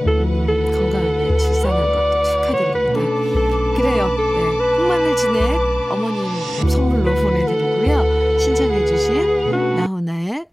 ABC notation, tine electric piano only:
X:1
M:4/4
L:1/8
Q:1/4=73
K:D
V:1 name="Tine electric piano"
[D,A,EFB]6- [D,A,EFB] [B,,A,CDB]- | [B,,A,CDB]6- [B,,A,CDB] z | [D,A,EFB]6- [D,A,EFB] [B,,A,CDB] |]